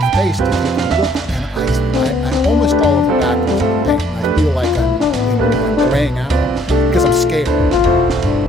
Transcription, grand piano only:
0.03 G5
0.14 A5
0.39 C4 F4 G4 B4
0.78 F5
0.91 E5
1.56 A3 D4 G4 B4
2.70 A3 D4 G4 B4
3.09 G3 C4 F4 A4
3.60 G3 C4 F4 A4
4.22 A3 D4 G4 B4
5.39 A3 D4 G4 B4
5.79 B3 E4 A4 C5
6.30 C4 F4 B4 D5
6.70 A3 D4 G4 A4
7.46 B3 E4 A4 C5
7.85 B2 E4 A4 C5

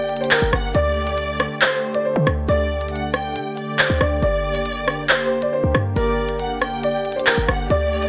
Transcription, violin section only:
Already playing: G5
0.31 G5
0.53 F#5
0.75 D5
1.61 C5
2.48 D5
2.92 F#5
3.14 G5
3.57 D5
4.23 D5
5.10 C5
5.96 D5
6.40 F#5
6.62 G5
7.27 G5
7.48 F#5
7.70 D5

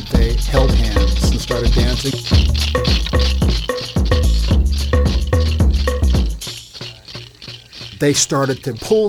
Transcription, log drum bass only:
0.15 F#1
0.57 G#1
0.96 A#1
1.24 G#1
1.66 F#1
2.33 D2
2.75 C2
3.15 C2
4.11 D2
4.24 A1
4.51 C#2
4.93 C#2
5.33 D#2
5.60 C#2
6.02 B1

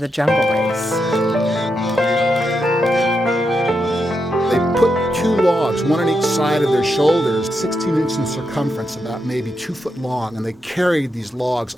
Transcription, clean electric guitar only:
0.28 A2
0.49 A2
0.70 A3
0.91 E3
1.13 A2
1.34 A2
1.55 A3
1.76 A2
1.98 A#2
2.19 A#2
2.41 A#3
2.62 F3
2.83 A#2
3.05 A#2
3.26 A#3
3.47 A#2
3.68 F2
3.89 F2
4.11 A3
4.32 F3
4.53 F2
4.75 F2
4.96 A3
5.17 F2

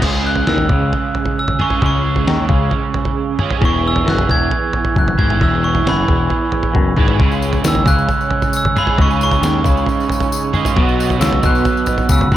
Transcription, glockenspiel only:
0.27 F#6
0.48 E6
1.39 E6
1.61 C#6
1.86 C#6
3.65 C#6
3.88 E6
4.09 F#6
4.31 G#6
4.98 F#6
5.19 G#6
5.43 E6
5.64 C#6
5.89 B5
7.68 E6
7.88 F#6
8.57 E6
8.78 B5
9.01 C#6
9.23 C#6
11.21 E6
11.45 F#6
12.12 E6

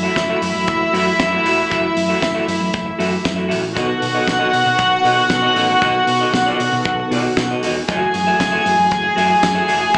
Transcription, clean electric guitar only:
0.03 F#4 A4 E5
0.17 muted clean electric guitar stroke
0.29 F#4 A4 E5
0.42 muted clean electric guitar stroke
0.56 muted clean electric guitar stroke
0.81 muted clean electric guitar stroke
0.93 F#4 A4 E5
1.07 muted clean electric guitar stroke
1.19 muted clean electric guitar stroke
1.31 F#4 A4 E5
1.45 F#4 A4 E5
1.58 muted clean electric guitar stroke
1.70 F#4 A4 E5
1.84 muted clean electric guitar stroke
1.97 muted clean electric guitar stroke
2.09 F#4 A4 E5
2.22 muted clean electric guitar stroke
2.34 F#4 A4 E5
2.47 muted clean electric guitar stroke
2.61 muted clean electric guitar stroke
2.86 muted clean electric guitar stroke
2.99 F#4 A4 E5
3.11 muted clean electric guitar stroke
3.24 muted clean electric guitar stroke
3.36 F#4 A4 E5
3.48 F#4 A4 E5
3.63 muted clean electric guitar stroke
3.74 F#4 A4 D#5
3.88 muted clean electric guitar stroke
4.01 muted clean electric guitar stroke
4.15 F#4 A4 D#5
4.28 muted clean electric guitar stroke
4.39 F#4 A4 D#5
4.52 muted clean electric guitar stroke
4.66 muted clean electric guitar stroke
4.91 muted clean electric guitar stroke
5.04 F#4 A4 D#5
5.17 muted clean electric guitar stroke
5.30 muted clean electric guitar stroke
5.42 F#4 A4 D#5
5.56 F#4 A4 D#5
5.70 muted clean electric guitar stroke
5.82 F#4 A4 D#5
5.95 muted clean electric guitar stroke
6.08 muted clean electric guitar stroke
6.21 F#4 A4 D#5
6.34 muted clean electric guitar stroke
6.46 F#4 A4 D#5
6.60 muted clean electric guitar stroke
6.73 muted clean electric guitar stroke
7.00 muted clean electric guitar stroke
7.11 F#4 A4 D#5
7.25 muted clean electric guitar stroke
7.38 muted clean electric guitar stroke
7.51 F#4 A4 D#5
7.63 F#4 A4 D#5
7.77 muted clean electric guitar stroke
7.88 F#4 A4 E5
8.02 muted clean electric guitar stroke
8.15 muted clean electric guitar stroke
8.27 F#4 A4 E5
8.40 muted clean electric guitar stroke
8.52 F#4 A4 E5
8.65 muted clean electric guitar stroke
8.78 muted clean electric guitar stroke
9.03 muted clean electric guitar stroke
9.16 F#4 A4 E5
9.29 muted clean electric guitar stroke
9.42 muted clean electric guitar stroke
9.55 F#4 A4 E5
9.68 F#4 A4 E5
9.80 muted clean electric guitar stroke
9.93 F#4 A4 E5

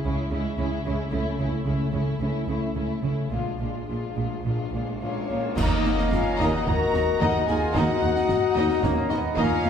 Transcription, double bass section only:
0.05 C#2
0.32 C#2
0.58 C#2
0.85 C#2
1.13 C#2
1.40 C#2
1.67 C#2
1.94 C#2
2.21 C#2
2.47 C#2
2.75 C#2
3.02 C#2
3.31 A#1
3.60 A#1
3.88 A#1
4.17 A#1
4.44 A#1
4.72 A#1
5.01 A#1
5.29 A#1
5.57 D#2
5.85 D#2
6.40 D#2
6.66 D#2
6.94 D#2
7.21 D#2
7.49 D#2
7.75 D#2
8.02 D#2
8.56 D#2
8.82 D#2
9.10 D#2
9.37 D#2
9.64 D#2

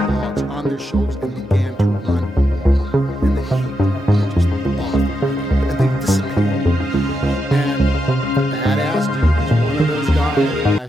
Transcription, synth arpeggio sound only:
0.08 C#2
0.37 C#2
0.65 C#3
0.94 C#2
1.23 C3
1.51 G2
1.79 G#2
2.08 F2
2.37 C#2
2.65 C#2
2.94 C#3
3.22 C#2
3.51 C3
3.80 G2
4.08 G#2
4.37 F2
4.65 C#2
4.94 C#2
5.22 C#3
5.51 C#2
5.80 C3
6.08 G2
6.37 G#2
6.65 F2
6.94 C#2
7.23 C#2
7.51 C#3
7.80 C#2
8.08 C3
8.37 C#3
8.65 G#2
8.94 G#3
9.23 D#2
9.51 A#2
9.80 D#3
10.08 D#2
10.37 C#3
10.65 G#2

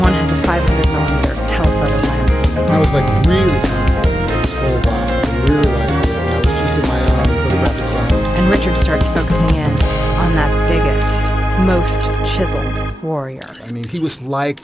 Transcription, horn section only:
0.03 G#3 C#4 G#4
0.26 G#3 G#4
0.43 C4 C5
0.66 A#3 C#4 G4 A#4
1.48 G#3 C4 D#4 G#4
2.69 G3 C4 D#4 G4
3.25 G#3 C4 F4 G#4
3.65 C4 F4 G#4 C5
4.04 A#3 D#4 A#4
4.28 D#4 A4 C5 D#5
4.68 C4 F4 C5
5.07 C4 C5
5.24 A#3 A#4
5.48 G#3 G#4
5.64 G3 A#3 C#4 G4
5.87 G3 A#3 C#4 G4
6.44 G#3 C#4 G#4
6.85 C4 G#4 C5
7.25 A#3 C#4 G4 A#4
7.50 D#4 G4 A#4 D#5
7.93 C#4 C#5
8.10 C4 D#4 G#4 C5
9.80 G#3 G#4

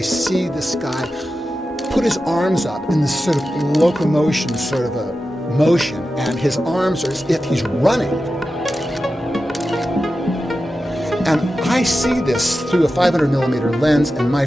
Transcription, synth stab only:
0.11 B3 E4 G#4 C#5
0.34 B3 E4 G#4 C#5
0.73 B3 E4 G#4 B4
1.96 G#3 C#4 F4 A#4
2.57 G#3 C#4 F4 A#4
2.88 F#3 B3 D#4 G#4
3.81 F#3 B3 D#4 G#4
4.04 F#3 B3 D#4 G#4
4.27 F#3 B3 D#4 G#4
5.65 A#3 D#4 G4 C5
6.27 A#3 D#4 G4 C5
6.58 B3 E4 G#4 C#5
7.50 B3 E4 G#4 C#5
7.73 B3 E4 G#4 C#5
8.11 B3 E4 G#4 B4
9.34 G#3 C#4 F4 A#4
9.96 G#3 C#4 F4 A#4
10.27 F#3 B3 D#4 G#4
11.19 F#3 B3 D#4 G#4
11.42 F#3 B3 D#4 G#4
11.65 F#3 B3 D#4 G#4
13.04 A#3 D#4 G4 C5
13.65 A#3 D#4 G4 C5
13.96 B3 E4 G#4 C#5

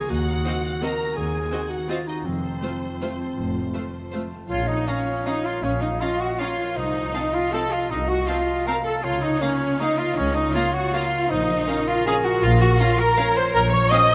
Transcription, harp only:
Already playing: C#3 F3 A#3 C#4 F4
0.10 D#3
0.28 F#4
0.46 C4
0.64 F#4
0.82 D#4
1.00 F#4
1.16 D#3
1.34 C4
1.52 D#4
1.70 F#4
1.89 D#4
2.07 F#4
2.24 F3
2.43 A4
2.62 F4
2.81 A4
3.01 C4
3.19 A4
3.37 F3
3.55 F4
3.74 C4
3.93 A4
4.13 C4
4.31 A4
4.49 A#2
4.68 F3
4.86 C#4
5.07 F4
5.26 A#4
5.44 F4
5.62 A#2
5.81 F3
6.00 C#4
6.20 F4
6.39 A#4
6.58 F4
6.76 C3
6.94 A3
7.14 C4
7.33 F4
7.53 A4
7.72 F4
7.90 C3
8.08 A3
8.27 C4
8.47 F4
8.66 A4
8.86 F4
9.03 C#3
9.22 C#4
9.41 A#3
9.60 F4
9.80 A#4
9.99 F4
10.17 C#3
10.35 C#4
10.54 A#3
10.74 F4
10.94 A#4
11.12 F4
11.30 A#2
11.49 F3
11.68 C#4
11.87 F4
12.06 A#4
12.24 F4
12.42 A#2
12.60 F3
12.79 C#4
12.98 F4
13.17 A#4
13.36 F4
13.54 A#2
13.72 F3
13.91 C#4
14.11 F4

